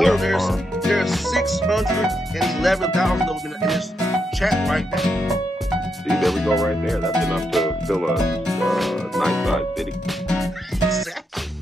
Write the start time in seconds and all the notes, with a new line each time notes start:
Already playing: C#5
0.05 F#2 C#3 F#3 A#3 C#4 F#4
0.19 A#4
0.57 F#2 C#3 F#3
0.72 F#2 C#3 F#3 A#4
0.83 F#2 C#3 F#3 A#3 C#4 F#4
1.09 F#2 C#3 F#3
1.24 B4
1.36 C#5
1.50 F#2 C#3 F#3
1.62 F#2 C#3 F#3 D#5
1.76 F#2 C#3 F#3
1.85 F#2 C#3 F#3 A#3 C#4 E5 F#5
1.90 F#4
2.03 F#2 C#3 F#3 F#5
2.29 F#2 C#3 F#3
2.41 B2 F#3 B3 D#4 F#4 F#5
2.68 B2 F#3
2.82 B2 F#3 E5
2.93 B2 F#3 B3 D#4 F#4
3.20 B2 F#3 F#5
3.60 B2 F#3 D#5
3.72 B2 F#3 D#5
3.98 B2 F#3 B3 D#4 F#4 E5
4.13 B2 F#3 F#5
4.39 B2 F#3
4.51 F#2 C#3 F#3 A#3 C#4 F#4 F#5
4.77 F#2 C#3 F#3
4.91 F#2 C#3 F#3 C#5
5.03 F#2 C#3 F#3 A#3 C#4 F#4
5.30 F#2 C#3 C#5
5.70 F#2 C#3 F#3 F#5
5.82 F#2 C#3 F#3
5.96 F#2 C#3 F#3
6.09 F#2 C#3 F#3 A#3 C#4 F#4 F#5
6.23 F#2 C#3 F#3
6.35 E3 B3 E4 G#4
6.51 E5
6.87 E3 B3
7.02 E3 B3 E5
7.14 E3 B3 E4 G#4 F#5
7.40 E3 B3
7.56 E5
7.80 E3 B3
7.92 E3 B3
8.07 E3 B3 E5
8.19 E3 B3 E4 G#4 C#5
8.33 E3 B3
8.45 B2 F#3 C#4 D#4 F#4
8.61 B4
8.98 B2 F#3
9.12 B2 F#3 B4
9.24 B2 F#3 C#4 D#4 F#4
9.50 B2 F#3 C#5
9.91 B2 F#3
10.02 B2 F#3
10.17 B2 F#3
10.28 B2 F#3 C#4 D#4 F#4
10.43 B2 F#3
10.69 B2 F#3
10.81 B2 F#3 B3 D#4 F#4 D#5